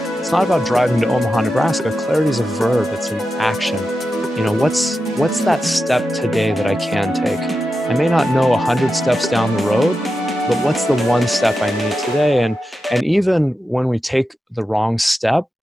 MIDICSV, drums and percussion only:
0, 0, Header, 1, 2, 480
1, 0, Start_track
1, 0, Key_signature, 3, "major"
1, 0, Tempo, 465116
1, 54, Time_signature, 4, 2, 24, 8
1, 13421, End_track
2, 0, Start_track
2, 0, Title_t, "Drums"
2, 53, Note_on_c, 9, 42, 58
2, 60, Note_on_c, 9, 82, 32
2, 156, Note_off_c, 9, 42, 0
2, 164, Note_off_c, 9, 82, 0
2, 173, Note_on_c, 9, 42, 36
2, 276, Note_off_c, 9, 42, 0
2, 293, Note_on_c, 9, 42, 82
2, 300, Note_on_c, 9, 82, 75
2, 396, Note_off_c, 9, 42, 0
2, 403, Note_off_c, 9, 82, 0
2, 413, Note_on_c, 9, 42, 35
2, 420, Note_on_c, 9, 82, 42
2, 517, Note_off_c, 9, 42, 0
2, 524, Note_off_c, 9, 82, 0
2, 534, Note_on_c, 9, 42, 58
2, 541, Note_on_c, 9, 82, 32
2, 637, Note_off_c, 9, 42, 0
2, 644, Note_off_c, 9, 82, 0
2, 654, Note_on_c, 9, 42, 34
2, 757, Note_off_c, 9, 42, 0
2, 773, Note_on_c, 9, 37, 61
2, 773, Note_on_c, 9, 42, 84
2, 781, Note_on_c, 9, 82, 79
2, 877, Note_off_c, 9, 37, 0
2, 877, Note_off_c, 9, 42, 0
2, 884, Note_off_c, 9, 82, 0
2, 894, Note_on_c, 9, 42, 38
2, 901, Note_on_c, 9, 82, 42
2, 997, Note_off_c, 9, 42, 0
2, 1004, Note_off_c, 9, 82, 0
2, 1013, Note_on_c, 9, 42, 58
2, 1021, Note_on_c, 9, 82, 33
2, 1117, Note_off_c, 9, 42, 0
2, 1124, Note_off_c, 9, 82, 0
2, 1133, Note_on_c, 9, 42, 38
2, 1236, Note_off_c, 9, 42, 0
2, 1253, Note_on_c, 9, 42, 83
2, 1260, Note_on_c, 9, 82, 77
2, 1357, Note_off_c, 9, 42, 0
2, 1364, Note_off_c, 9, 82, 0
2, 1373, Note_on_c, 9, 42, 34
2, 1380, Note_on_c, 9, 82, 43
2, 1476, Note_off_c, 9, 42, 0
2, 1484, Note_off_c, 9, 82, 0
2, 1493, Note_on_c, 9, 42, 63
2, 1500, Note_on_c, 9, 82, 33
2, 1596, Note_off_c, 9, 42, 0
2, 1604, Note_off_c, 9, 82, 0
2, 1613, Note_on_c, 9, 42, 37
2, 1717, Note_off_c, 9, 42, 0
2, 1734, Note_on_c, 9, 42, 85
2, 1741, Note_on_c, 9, 82, 69
2, 1837, Note_off_c, 9, 42, 0
2, 1844, Note_off_c, 9, 82, 0
2, 1853, Note_on_c, 9, 37, 79
2, 1853, Note_on_c, 9, 42, 35
2, 1860, Note_on_c, 9, 82, 43
2, 1956, Note_off_c, 9, 37, 0
2, 1956, Note_off_c, 9, 42, 0
2, 1964, Note_off_c, 9, 82, 0
2, 1973, Note_on_c, 9, 42, 66
2, 1980, Note_on_c, 9, 82, 32
2, 2076, Note_off_c, 9, 42, 0
2, 2083, Note_off_c, 9, 82, 0
2, 2093, Note_on_c, 9, 42, 39
2, 2197, Note_off_c, 9, 42, 0
2, 2213, Note_on_c, 9, 42, 88
2, 2220, Note_on_c, 9, 82, 77
2, 2316, Note_off_c, 9, 42, 0
2, 2323, Note_off_c, 9, 82, 0
2, 2333, Note_on_c, 9, 42, 37
2, 2340, Note_on_c, 9, 82, 43
2, 2436, Note_off_c, 9, 42, 0
2, 2443, Note_off_c, 9, 82, 0
2, 2453, Note_on_c, 9, 42, 61
2, 2460, Note_on_c, 9, 82, 30
2, 2556, Note_off_c, 9, 42, 0
2, 2563, Note_off_c, 9, 82, 0
2, 2573, Note_on_c, 9, 42, 36
2, 2676, Note_off_c, 9, 42, 0
2, 2692, Note_on_c, 9, 37, 61
2, 2692, Note_on_c, 9, 42, 88
2, 2699, Note_on_c, 9, 82, 74
2, 2795, Note_off_c, 9, 37, 0
2, 2795, Note_off_c, 9, 42, 0
2, 2803, Note_off_c, 9, 82, 0
2, 2812, Note_on_c, 9, 42, 40
2, 2819, Note_on_c, 9, 82, 45
2, 2916, Note_off_c, 9, 42, 0
2, 2923, Note_off_c, 9, 82, 0
2, 2932, Note_on_c, 9, 42, 63
2, 2939, Note_on_c, 9, 82, 31
2, 3035, Note_off_c, 9, 42, 0
2, 3042, Note_off_c, 9, 82, 0
2, 3052, Note_on_c, 9, 42, 39
2, 3156, Note_off_c, 9, 42, 0
2, 3173, Note_on_c, 9, 42, 91
2, 3180, Note_on_c, 9, 82, 76
2, 3276, Note_off_c, 9, 42, 0
2, 3283, Note_off_c, 9, 82, 0
2, 3293, Note_on_c, 9, 42, 38
2, 3300, Note_on_c, 9, 82, 43
2, 3396, Note_off_c, 9, 42, 0
2, 3404, Note_off_c, 9, 82, 0
2, 3413, Note_on_c, 9, 42, 61
2, 3420, Note_on_c, 9, 82, 33
2, 3516, Note_off_c, 9, 42, 0
2, 3524, Note_off_c, 9, 82, 0
2, 3533, Note_on_c, 9, 42, 38
2, 3636, Note_off_c, 9, 42, 0
2, 3653, Note_on_c, 9, 42, 82
2, 3660, Note_on_c, 9, 82, 75
2, 3756, Note_off_c, 9, 42, 0
2, 3763, Note_off_c, 9, 82, 0
2, 3772, Note_on_c, 9, 42, 37
2, 3779, Note_on_c, 9, 82, 44
2, 3876, Note_off_c, 9, 42, 0
2, 3883, Note_off_c, 9, 82, 0
2, 3893, Note_on_c, 9, 42, 67
2, 3900, Note_on_c, 9, 82, 33
2, 3996, Note_off_c, 9, 42, 0
2, 4003, Note_off_c, 9, 82, 0
2, 4013, Note_on_c, 9, 42, 41
2, 4116, Note_off_c, 9, 42, 0
2, 4133, Note_on_c, 9, 42, 88
2, 4140, Note_on_c, 9, 82, 74
2, 4236, Note_off_c, 9, 42, 0
2, 4243, Note_off_c, 9, 82, 0
2, 4253, Note_on_c, 9, 42, 38
2, 4260, Note_on_c, 9, 82, 42
2, 4356, Note_off_c, 9, 42, 0
2, 4363, Note_off_c, 9, 82, 0
2, 4373, Note_on_c, 9, 37, 54
2, 4373, Note_on_c, 9, 42, 64
2, 4380, Note_on_c, 9, 82, 30
2, 4477, Note_off_c, 9, 37, 0
2, 4477, Note_off_c, 9, 42, 0
2, 4484, Note_off_c, 9, 82, 0
2, 4493, Note_on_c, 9, 42, 36
2, 4597, Note_off_c, 9, 42, 0
2, 4613, Note_on_c, 9, 37, 62
2, 4613, Note_on_c, 9, 42, 92
2, 4620, Note_on_c, 9, 82, 76
2, 4716, Note_off_c, 9, 37, 0
2, 4716, Note_off_c, 9, 42, 0
2, 4723, Note_off_c, 9, 82, 0
2, 4733, Note_on_c, 9, 42, 40
2, 4740, Note_on_c, 9, 82, 44
2, 4836, Note_off_c, 9, 42, 0
2, 4843, Note_off_c, 9, 82, 0
2, 4853, Note_on_c, 9, 42, 63
2, 4860, Note_on_c, 9, 82, 33
2, 4956, Note_off_c, 9, 42, 0
2, 4963, Note_off_c, 9, 82, 0
2, 4973, Note_on_c, 9, 42, 38
2, 5076, Note_off_c, 9, 42, 0
2, 5093, Note_on_c, 9, 42, 87
2, 5100, Note_on_c, 9, 82, 73
2, 5196, Note_off_c, 9, 42, 0
2, 5203, Note_off_c, 9, 82, 0
2, 5213, Note_on_c, 9, 42, 38
2, 5220, Note_on_c, 9, 82, 43
2, 5316, Note_off_c, 9, 42, 0
2, 5324, Note_off_c, 9, 82, 0
2, 5333, Note_on_c, 9, 42, 61
2, 5340, Note_on_c, 9, 82, 31
2, 5436, Note_off_c, 9, 42, 0
2, 5443, Note_off_c, 9, 82, 0
2, 5453, Note_on_c, 9, 42, 39
2, 5556, Note_off_c, 9, 42, 0
2, 5573, Note_on_c, 9, 42, 89
2, 5580, Note_on_c, 9, 82, 75
2, 5676, Note_off_c, 9, 42, 0
2, 5683, Note_off_c, 9, 82, 0
2, 5693, Note_on_c, 9, 37, 72
2, 5693, Note_on_c, 9, 42, 37
2, 5700, Note_on_c, 9, 82, 42
2, 5796, Note_off_c, 9, 37, 0
2, 5796, Note_off_c, 9, 42, 0
2, 5803, Note_off_c, 9, 82, 0
2, 5812, Note_on_c, 9, 38, 46
2, 5812, Note_on_c, 9, 42, 63
2, 5916, Note_off_c, 9, 38, 0
2, 5916, Note_off_c, 9, 42, 0
2, 5933, Note_on_c, 9, 42, 39
2, 6036, Note_off_c, 9, 42, 0
2, 6053, Note_on_c, 9, 46, 100
2, 6156, Note_off_c, 9, 46, 0
2, 6173, Note_on_c, 9, 38, 41
2, 6173, Note_on_c, 9, 42, 40
2, 6276, Note_off_c, 9, 38, 0
2, 6276, Note_off_c, 9, 42, 0
2, 6293, Note_on_c, 9, 42, 65
2, 6396, Note_off_c, 9, 42, 0
2, 6413, Note_on_c, 9, 42, 37
2, 6516, Note_off_c, 9, 42, 0
2, 6532, Note_on_c, 9, 37, 60
2, 6532, Note_on_c, 9, 38, 49
2, 6532, Note_on_c, 9, 46, 99
2, 6635, Note_off_c, 9, 37, 0
2, 6635, Note_off_c, 9, 38, 0
2, 6635, Note_off_c, 9, 46, 0
2, 6652, Note_on_c, 9, 42, 38
2, 6755, Note_off_c, 9, 42, 0
2, 6772, Note_on_c, 9, 38, 50
2, 6772, Note_on_c, 9, 42, 64
2, 6875, Note_off_c, 9, 38, 0
2, 6875, Note_off_c, 9, 42, 0
2, 6892, Note_on_c, 9, 42, 39
2, 6995, Note_off_c, 9, 42, 0
2, 7012, Note_on_c, 9, 46, 94
2, 7115, Note_off_c, 9, 46, 0
2, 7132, Note_on_c, 9, 42, 38
2, 7235, Note_off_c, 9, 42, 0
2, 7253, Note_on_c, 9, 42, 63
2, 7356, Note_off_c, 9, 42, 0
2, 7373, Note_on_c, 9, 42, 38
2, 7476, Note_off_c, 9, 42, 0
2, 7492, Note_on_c, 9, 38, 55
2, 7492, Note_on_c, 9, 46, 97
2, 7595, Note_off_c, 9, 38, 0
2, 7595, Note_off_c, 9, 46, 0
2, 7612, Note_on_c, 9, 42, 38
2, 7715, Note_off_c, 9, 42, 0
2, 7732, Note_on_c, 9, 38, 58
2, 7732, Note_on_c, 9, 42, 67
2, 7835, Note_off_c, 9, 38, 0
2, 7835, Note_off_c, 9, 42, 0
2, 7851, Note_on_c, 9, 42, 38
2, 7954, Note_off_c, 9, 42, 0
2, 7971, Note_on_c, 9, 46, 101
2, 8074, Note_off_c, 9, 46, 0
2, 8092, Note_on_c, 9, 42, 38
2, 8195, Note_off_c, 9, 42, 0
2, 8212, Note_on_c, 9, 42, 62
2, 8315, Note_off_c, 9, 42, 0
2, 8332, Note_on_c, 9, 42, 37
2, 8435, Note_off_c, 9, 42, 0
2, 8451, Note_on_c, 9, 37, 65
2, 8451, Note_on_c, 9, 38, 65
2, 8451, Note_on_c, 9, 46, 111
2, 8555, Note_off_c, 9, 37, 0
2, 8555, Note_off_c, 9, 38, 0
2, 8555, Note_off_c, 9, 46, 0
2, 8571, Note_on_c, 9, 42, 39
2, 8674, Note_off_c, 9, 42, 0
2, 8691, Note_on_c, 9, 38, 61
2, 8691, Note_on_c, 9, 42, 63
2, 8795, Note_off_c, 9, 38, 0
2, 8795, Note_off_c, 9, 42, 0
2, 8811, Note_on_c, 9, 42, 39
2, 8915, Note_off_c, 9, 42, 0
2, 8931, Note_on_c, 9, 46, 103
2, 9034, Note_off_c, 9, 46, 0
2, 9052, Note_on_c, 9, 38, 57
2, 9052, Note_on_c, 9, 42, 39
2, 9155, Note_off_c, 9, 38, 0
2, 9155, Note_off_c, 9, 42, 0
2, 9172, Note_on_c, 9, 42, 63
2, 9275, Note_off_c, 9, 42, 0
2, 9292, Note_on_c, 9, 42, 39
2, 9395, Note_off_c, 9, 42, 0
2, 9412, Note_on_c, 9, 38, 69
2, 9412, Note_on_c, 9, 46, 101
2, 9516, Note_off_c, 9, 38, 0
2, 9516, Note_off_c, 9, 46, 0
2, 9532, Note_on_c, 9, 37, 80
2, 9532, Note_on_c, 9, 42, 38
2, 9636, Note_off_c, 9, 37, 0
2, 9636, Note_off_c, 9, 42, 0
2, 9652, Note_on_c, 9, 38, 71
2, 9652, Note_on_c, 9, 42, 65
2, 9755, Note_off_c, 9, 38, 0
2, 9755, Note_off_c, 9, 42, 0
2, 9772, Note_on_c, 9, 42, 38
2, 9876, Note_off_c, 9, 42, 0
2, 9892, Note_on_c, 9, 38, 70
2, 9892, Note_on_c, 9, 46, 109
2, 9995, Note_off_c, 9, 38, 0
2, 9995, Note_off_c, 9, 46, 0
2, 10012, Note_on_c, 9, 42, 37
2, 10115, Note_off_c, 9, 42, 0
2, 10133, Note_on_c, 9, 38, 74
2, 10133, Note_on_c, 9, 42, 59
2, 10236, Note_off_c, 9, 38, 0
2, 10236, Note_off_c, 9, 42, 0
2, 10253, Note_on_c, 9, 42, 35
2, 10356, Note_off_c, 9, 42, 0
2, 10373, Note_on_c, 9, 38, 85
2, 10373, Note_on_c, 9, 46, 109
2, 10476, Note_off_c, 9, 38, 0
2, 10476, Note_off_c, 9, 46, 0
2, 10493, Note_on_c, 9, 42, 41
2, 10597, Note_off_c, 9, 42, 0
2, 10613, Note_on_c, 9, 38, 79
2, 10613, Note_on_c, 9, 42, 66
2, 10716, Note_off_c, 9, 38, 0
2, 10716, Note_off_c, 9, 42, 0
2, 10733, Note_on_c, 9, 42, 40
2, 10836, Note_off_c, 9, 42, 0
2, 10853, Note_on_c, 9, 38, 80
2, 10853, Note_on_c, 9, 46, 107
2, 10956, Note_off_c, 9, 38, 0
2, 10956, Note_off_c, 9, 46, 0
2, 10973, Note_on_c, 9, 42, 38
2, 11076, Note_off_c, 9, 42, 0
2, 11094, Note_on_c, 9, 38, 85
2, 11094, Note_on_c, 9, 42, 63
2, 11197, Note_off_c, 9, 38, 0
2, 11197, Note_off_c, 9, 42, 0
2, 11214, Note_on_c, 9, 42, 37
2, 11317, Note_off_c, 9, 42, 0
2, 11333, Note_on_c, 9, 38, 85
2, 11333, Note_on_c, 9, 46, 107
2, 11437, Note_off_c, 9, 38, 0
2, 11437, Note_off_c, 9, 46, 0
2, 11454, Note_on_c, 9, 42, 37
2, 11557, Note_off_c, 9, 42, 0
2, 11574, Note_on_c, 9, 38, 92
2, 11574, Note_on_c, 9, 42, 59
2, 11677, Note_off_c, 9, 38, 0
2, 11677, Note_off_c, 9, 42, 0
2, 11694, Note_on_c, 9, 38, 78
2, 11694, Note_on_c, 9, 42, 38
2, 11797, Note_off_c, 9, 38, 0
2, 11797, Note_off_c, 9, 42, 0
2, 11814, Note_on_c, 9, 38, 93
2, 11814, Note_on_c, 9, 46, 102
2, 11917, Note_off_c, 9, 38, 0
2, 11917, Note_off_c, 9, 46, 0
2, 11934, Note_on_c, 9, 38, 84
2, 11934, Note_on_c, 9, 42, 38
2, 12038, Note_off_c, 9, 38, 0
2, 12038, Note_off_c, 9, 42, 0
2, 12054, Note_on_c, 9, 38, 97
2, 12054, Note_on_c, 9, 42, 60
2, 12157, Note_off_c, 9, 38, 0
2, 12157, Note_off_c, 9, 42, 0
2, 12174, Note_on_c, 9, 38, 81
2, 12174, Note_on_c, 9, 42, 37
2, 12278, Note_off_c, 9, 38, 0
2, 12278, Note_off_c, 9, 42, 0
2, 12293, Note_on_c, 9, 38, 103
2, 12293, Note_on_c, 9, 46, 116
2, 12396, Note_off_c, 9, 38, 0
2, 12396, Note_off_c, 9, 46, 0
2, 12414, Note_on_c, 9, 38, 90
2, 12517, Note_off_c, 9, 38, 0
2, 13133, Note_on_c, 9, 38, 50
2, 13236, Note_off_c, 9, 38, 0
2, 13253, Note_on_c, 9, 38, 72
2, 13356, Note_off_c, 9, 38, 0
2, 13374, Note_on_c, 9, 38, 81
2, 13421, Note_off_c, 9, 38, 0
2, 13421, End_track
0, 0, End_of_file